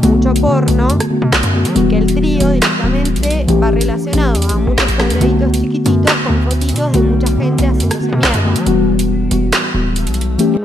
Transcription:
Already playing: D3 A3 B3 F#4
0.02 B1 D3 A3 B3 F#4, closed hi-hat
0.36 closed hi-hat
0.46 D3
0.67 B1 D3 A3 B3 F#4, closed hi-hat
0.90 F#2, closed hi-hat
1.00 cross-stick, closed hi-hat
1.10 D3 A3 B3 F#4
1.22 B2
1.33 B1, snare, clap
1.43 F#2, closed hi-hat
1.53 D3 A3 B3 F#4
1.65 F#3, closed hi-hat
1.75 E1 E3 G3 B3 F#4, closed hi-hat
2.08 closed hi-hat
2.39 E1 E3 G3 B3 F#4, closed hi-hat
2.62 snare, clap, closed hi-hat
2.83 D1 E3 G3 B3 F#4
3.05 closed hi-hat
3.16 B1, closed hi-hat
3.23 closed hi-hat
3.31 closed hi-hat
3.47 A1 E3 A3 C#4 G4, closed hi-hat
3.70 G1
3.81 A1, closed hi-hat
4.12 A1 E3 A3 C#4 G4, closed hi-hat
4.35 E2, closed hi-hat
4.42 closed hi-hat
4.49 A1, closed hi-hat
4.55 E3 A3 C#4 G4
4.67 A1
4.78 A1, snare, clap
4.88 A1, closed hi-hat
4.98 E3 A3 C#4 G4, cross-stick, snare
5.10 E2, closed hi-hat
5.20 B1 D3 A3 B3 F#4, closed hi-hat
5.43 C#2
5.54 closed hi-hat
5.85 F#2 D3 A3 B3 F#4, closed hi-hat
6.07 snare, clap, closed hi-hat
6.28 D2 D3 A3 B3 F#4
6.51 closed hi-hat
6.62 closed hi-hat
6.69 B2, closed hi-hat
6.76 closed hi-hat
6.93 B1 D3 A3 B3 F#4, closed hi-hat
7.26 closed hi-hat
7.37 D3
7.57 B1 D3 A3 B3 F#4, closed hi-hat
7.80 F#2, closed hi-hat
7.91 cross-stick, closed hi-hat
8.01 D3 A3 B3 F#4
8.13 B2
8.23 B1, snare, clap
8.34 F#2, closed hi-hat
8.44 D3 A3 B3 F#4
8.56 F#3, closed hi-hat
8.65 E1 E3 G3 B3 F#4, closed hi-hat
8.99 closed hi-hat
9.30 E1 E3 G3 B3 F#4, closed hi-hat
9.52 snare, clap, closed hi-hat
9.73 D1 E3 G3 B3 F#4
9.96 closed hi-hat
10.07 B1, closed hi-hat
10.14 closed hi-hat
10.21 closed hi-hat
10.38 E3 A3 C#4 G4, closed hi-hat

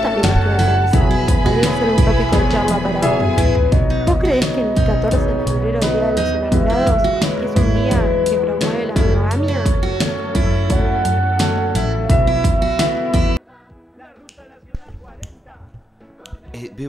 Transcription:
Already playing: A1 A2 A3 C#4 F#4 A4 E5 F#5 A5
0.23 F#1 C#4 F#4 A4 F#5, snare, closed hi-hat
0.58 F#1 E4, snare, open hi-hat
0.93 E1 B2 E3 B3 E4 G#4 B4 E5 G#5 B5, kick, closed hi-hat
1.11 E4
1.28 G#5, kick, closed hi-hat
1.45 E1 F#4
1.63 B3 E4 G#4 C#5, snare, closed hi-hat
1.98 B1 E4, kick, closed hi-hat
2.32 E1 B3 E4 G#4 C5, kick, snare, closed hi-hat
2.40 C#5
2.50 snare
2.68 closed hi-hat, high tom
2.85 high tom
3.02 B3 E4 G#4 E5 G#5, closed hi-hat, mid tom
3.20 mid tom
3.37 A1 E4 B4, closed hi-hat, floor tom
3.55 floor tom
3.72 B1 D#3 B3 C#4 D#4 F#4 C#5 D#5, kick, closed hi-hat
3.90 D#4
4.07 kick, closed hi-hat
4.25 F#4
4.41 B3 D#4 F#4 C#5 D#5, snare, closed hi-hat
4.76 B1 D#4, kick, closed hi-hat
5.11 B3 D#4 F#4 G#4 C#5, kick, closed hi-hat
5.47 B1, closed hi-hat
5.82 B3 D#4 F#4 B4 D#5, snare, closed hi-hat
6.17 D#2 D#4, snare, closed hi-hat
6.51 E2 B2 F#3 G#3 E4 F#4 B4 E5, kick, closed hi-hat
6.70 E4
6.87 kick, closed hi-hat
7.04 F#4
7.22 G#3 E4 F#4 B4 C#5, snare, closed hi-hat
7.56 G#2 E4, kick, closed hi-hat
7.91 E2 G#3 E4 F#4 B4 C#5, kick, closed hi-hat
8.26 closed hi-hat
8.61 G#3 E4 F#4 C#5, snare, closed hi-hat
8.95 F#2 C#3 F#3 A3 C#4 E4 F#4 A4 C#5, kick, snare, closed hi-hat
9.31 C#5, closed hi-hat
9.48 E4
9.66 kick, closed hi-hat
9.83 F#4
9.99 A3 C#4 F#4 C#5, snare, closed hi-hat
10.35 F#2 E4, kick, closed hi-hat
10.69 A3 C#4 F#4 C#5 F#5, kick, closed hi-hat
11.05 F#2, closed hi-hat
11.39 A3 C#4 F#4 A4, snare, closed hi-hat
11.75 A1 E4 E5, snare, closed hi-hat
12.10 B1 B2 F#3 B3 E4 F#4 E5, kick, closed hi-hat
12.27 E4
12.44 kick, closed hi-hat
12.62 F#4
12.79 B3 E4 F#4 E5, snare, closed hi-hat
13.14 E2 E4, kick, closed hi-hat

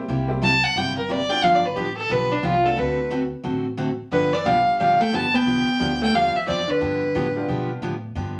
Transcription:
0.08 C2 C3 G3 A#3 E4 G4
0.28 G3 A#3 C4 E4 G4
0.42 C3 G3 A#3 E4 G4 A5
0.64 F#5
0.76 G1 C3 G3 A#3 E4 G4 G5
0.97 A#4
1.08 C3 G3 A#3 E4 G4 D5
1.29 G3 B3 D4 F4 G4 G5
1.43 G1 D3 F3 B3 D4 G4 F5
1.55 D5
1.65 B4
1.76 A1 D3 F3 B3 D4 G4
1.97 A4
2.09 B1 D3 F3 B3 D4 G4 B4
2.31 D4
2.43 C2 D3 F3 B3 D4 F4 G4
2.63 A3 C4 D4 F#4 A4
2.76 D2 D3 A3 C4 F#4 A4 B4
3.11 D3 A3 C4 F#4 A4
3.44 A1 D3 A3 C4 F#4 A4
3.77 D3 A3 C4 F#4 A4
4.11 G1 D3 F3 B3 D4 G4 B4
4.33 E3 D5
4.44 B1 D3 F3 G3 B3 D4 F4 G4 F5
4.67 muted upright bass stroke
4.78 A1 D3 F3 G3 B3 D4 G4 F5
5.00 A3 G5, muted upright bass stroke
5.12 G1 D3 F3 B3 D4 G4 A5
5.34 B3 G5
5.46 B1 D3 F3 B3 D4 G4
5.79 D2 D3 F3 G3 B3 D4 F4 G4
6.02 A3 G5
6.14 E2 D3 F3 G3 B3 D4 G4 F5
6.35 F3 E5, muted upright bass stroke
6.47 F2 D3 F3 B3 D4 G4 D5
6.68 D3 B4, muted upright bass stroke
6.81 G2 D3 F3 B3 D4 G4
7.15 A2 D3 F3 B3 D4 G4
7.36 G3 B3 D4 F4 G4
7.48 B2 D3 F3 B3 D4 G4
7.82 A2 D3 F3 B3 D4 G4
8.15 G2 D3 F3 B3 D4 G4

